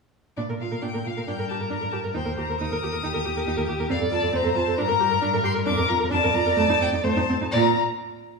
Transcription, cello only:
0.38 A#2
0.49 A#2
0.61 A#2
0.72 A#2
0.83 A#2
0.95 A#2
1.06 A#2
1.17 A#2
1.28 G2
1.39 G2
1.50 G2
1.60 G2
1.72 G2
1.83 G2
1.94 G2
2.05 G2
2.15 D#2
2.26 D#2
2.38 D#2
2.49 D#2
2.60 D#2
2.72 D#2
2.83 D#2
2.94 D#2
3.04 D#2
3.15 D#2
3.26 D#2
3.36 D#2
3.47 D#2
3.58 D#2
3.69 D#2
3.80 D#2
3.90 F2
4.01 F2
4.12 F2
4.23 F2
4.34 F2
4.45 F2
4.56 F2
4.68 F2
4.80 G2
4.91 G2
5.02 G2
5.13 G2
5.24 G2
5.35 G2
5.47 G2
5.58 G2
5.69 F2
5.79 F2
5.91 F2
6.03 F2
6.13 F2
6.25 F2
6.35 F2
6.47 F2
6.58 F2
6.69 F2
6.81 F2
6.92 F2
7.04 F2
7.17 F2
7.29 F2
7.41 F2
7.53 A#2

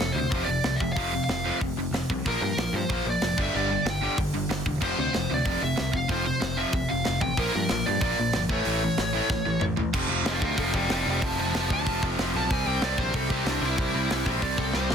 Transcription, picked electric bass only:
0.00 F1
0.15 D2
0.32 F1
0.48 F1
0.65 C2
0.80 F1
0.96 F1
1.29 F1
1.62 F1
1.76 F1
1.91 F1
2.10 C2
2.25 A#1
2.41 G2
2.57 A#1
2.73 G2
2.89 A#1
3.05 A#1
3.22 F1
3.38 G1
3.55 G1
3.85 G1
4.18 G1
4.33 G1
4.50 G1
4.67 E1
4.82 F1
4.99 D2
5.15 F1
5.31 D2
5.46 F1
5.62 F1
5.79 C2
5.93 F1
6.09 F1
6.42 F1
6.73 F1
6.91 F1
7.08 F1
7.21 A1
7.38 A#1
7.55 G2
7.71 A#1
7.88 G2
8.01 A#1
8.19 A#1
8.35 G1
8.49 A1
8.67 A1
8.99 A1
9.30 A1
9.47 A1
9.62 A1
9.77 A1
9.94 F1
10.09 F1
10.24 F1
10.41 D2
10.58 F1
10.74 F1
10.89 F1
11.06 F1
11.39 F1
11.55 F1
11.70 D2
11.86 F1
12.02 F1
12.19 F1
12.34 B1
12.51 C2
12.66 C2
12.82 C2
12.98 A#1
13.14 C2
13.30 C2
13.45 C2
13.61 C2
13.78 C2
13.94 C2
14.11 C2
14.26 A#1
14.42 C2
14.58 C2
14.75 C2

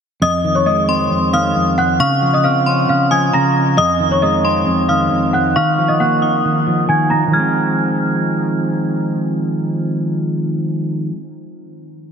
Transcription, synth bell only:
0.22 D#6
0.89 C6
1.34 D#6
2.00 C#6
2.66 C6
3.11 D#6
3.78 D#6
4.45 C6
4.89 D#6
5.56 C#6
6.22 D#6
7.33 F6

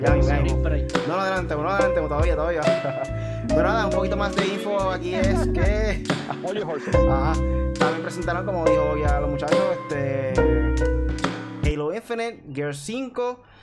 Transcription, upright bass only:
0.08 C2
1.37 B1
3.08 A1
3.50 B1
4.80 A#1
5.22 G1
6.94 C2
8.22 B1
9.94 A1
10.36 B1
11.63 A#1

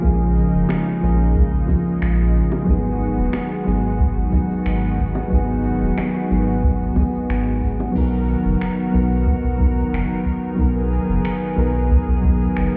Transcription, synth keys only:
Already playing: A#3 C#4 G#4
0.00 F3 A#3
0.04 C#4 G#4
1.01 F3 A#3 C#4 G#4
1.65 F3 A#3
1.69 C#4 G#4
2.64 F#3 B3
2.69 D#4 G#4
3.65 F#3 B3 D#4 G#4
4.29 F#3 B3
4.33 D#4 G#4
5.28 F#3 B3
5.33 D#4 G#4
6.30 F#3 B3 D#4 G#4
6.94 F#3 B3
6.98 D#4 G#4
7.92 F#3 B3 D#4
7.98 A#4
8.91 F#3 B3 D#4 A#4
9.57 F#3 B3 D#4
9.63 A#4
10.55 F#3 B3 D#4
10.61 A#4
11.56 F#3 B3 D#4 A#4
12.21 F#3 B3
12.25 D#4 A#4

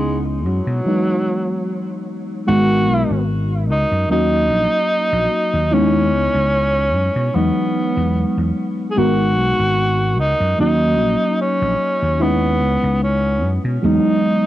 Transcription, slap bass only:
Already playing: C#2
0.46 F#2
0.67 B2
2.48 G#1
2.89 B1
3.10 G#1
3.70 C#2
3.91 F#2
4.11 D#2
4.51 A#1
5.12 A#1
5.53 D#2
6.13 C#2
6.34 C#2
6.94 F#2
7.16 B2
7.35 E2
7.97 E2
8.37 E2
8.97 G#1
9.38 B1
9.59 G#1
10.19 C#2
10.40 F#2
10.60 D#2
11.00 A#1
11.62 A#1
12.02 D#2
12.62 C#2
12.83 C#2
13.43 F#2
13.64 B2
13.84 E2

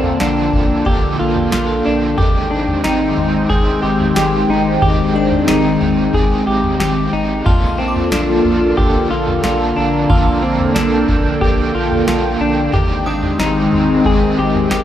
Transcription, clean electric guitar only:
Already playing: C4
0.21 D4
0.86 G4
1.19 F4
1.52 F4
1.86 D4
2.18 G4
2.51 D4
2.84 D#4
3.50 G#4
3.82 G4
4.16 G4
4.50 D#4
4.82 G4
5.15 D4
5.48 D#4
6.14 G#4
6.47 G4
6.80 G4
7.13 D#4
7.46 F4
7.78 C4
8.12 D4
8.77 G4
9.11 F4
9.44 F4
9.77 D4
10.10 F4
10.42 C4
10.75 D4
11.41 G4
11.75 F4
12.08 F4
12.41 D4
12.74 G4
13.07 D4
13.39 D#4
14.06 G#4
14.39 G4
14.71 G4

